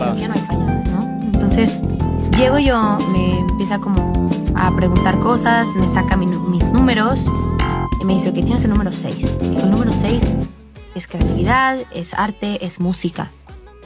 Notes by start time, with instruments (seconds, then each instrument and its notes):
Already playing: tine electric piano E3 G3 A3 D4 G5
0.02 closed hi-hat
0.19 closed hi-hat, high conga
0.34 tine electric piano A5, snare, closed hi-hat
0.51 fingered electric bass F1, tine electric piano E3 G3 A3 B3, high conga
0.68 tine electric piano G5, closed hi-hat, low conga
0.85 tine electric piano E3 G3 A3 C4, kick, closed hi-hat, high conga
1.01 closed hi-hat
1.19 closed hi-hat
1.34 fingered electric bass F1, tine electric piano E3 G3 A3 C4 F5, kick, closed hi-hat, high conga
1.51 fingered electric bass F2, kick, closed hi-hat
1.67 snare, closed hi-hat
1.83 fingered electric bass F1
1.99 fingered electric bass E1, tine electric piano A5, closed hi-hat, low conga
2.18 closed hi-hat
2.33 fingered electric bass F1, tine electric piano A5, kick, closed hi-hat, low conga
2.66 kick, closed hi-hat
2.82 tine electric piano E3 G3 A3 C4, closed hi-hat, high conga
2.98 tine electric piano C6, snare, closed hi-hat
3.16 fingered electric bass F1, closed hi-hat, high conga
3.31 tine electric piano B5, closed hi-hat, low conga
3.48 kick, closed hi-hat, high conga
3.64 closed hi-hat
3.82 closed hi-hat
3.97 fingered electric bass F1, tine electric piano A5, kick, closed hi-hat, high conga
4.14 fingered electric bass F2, kick, closed hi-hat
4.30 tine electric piano E3 G3 A3 D4, snare, closed hi-hat
4.48 fingered electric bass F1, kick
4.63 fingered electric bass E1, tine electric piano C6, closed hi-hat, low conga
4.81 closed hi-hat
4.96 fingered electric bass F1, tine electric piano E3 G3 A3 D4 C6, kick, closed hi-hat, low conga
5.13 tine electric piano E3 G3 A3 D4, closed hi-hat
5.28 closed hi-hat
5.46 closed hi-hat, high conga
5.61 tine electric piano C6, closed hi-hat
5.78 fingered electric bass F1, tine electric piano E3 G3 A3 B3, high conga
5.94 tine electric piano B5, closed hi-hat, low conga
6.11 tine electric piano E3 G3 A3 C4, kick, closed hi-hat, high conga
6.27 closed hi-hat
6.45 closed hi-hat
6.60 fingered electric bass F1, tine electric piano E3 G3 A3 C4 A5, kick, closed hi-hat, high conga
6.78 fingered electric bass F2, kick, closed hi-hat
6.94 closed hi-hat
7.10 fingered electric bass F1
7.26 fingered electric bass E1, tine electric piano C6, closed hi-hat, low conga
7.44 closed hi-hat
7.59 fingered electric bass F1, tine electric piano C6, kick, closed hi-hat, low conga
7.92 kick, closed hi-hat, high conga, low conga
8.09 tine electric piano E3 G3 A3 C4, closed hi-hat, high conga
8.25 closed hi-hat
8.42 fingered electric bass F1, closed hi-hat, high conga
8.57 closed hi-hat, low conga
8.74 kick, closed hi-hat, high conga
8.93 snare
9.10 snare
9.23 fingered electric bass F1, tine electric piano C5, snare, high conga
9.41 fingered electric bass F2, snare
9.55 tine electric piano E3 G3 A3 C4 E5, snare
9.73 fingered electric bass A1, tine electric piano G5, snare
9.88 fingered electric bass G1, tine electric piano A5, snare, low conga
10.07 fingered electric bass F1, snare
10.21 fingered electric bass F1, tine electric piano E3 G3 A3 C4, kick, snare, high conga
11.19 fingered electric bass F1, tine electric piano E3 G3 A3 C4, kick, crash, high conga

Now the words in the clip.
numerología no hay falla, ¿no? Entonces, llego yo, me empieza como a preguntar cosas, me saca mi mis números y me dice, ok, tienes el número 6. Me dijo, el número 6 es creatividad, es arte, es música.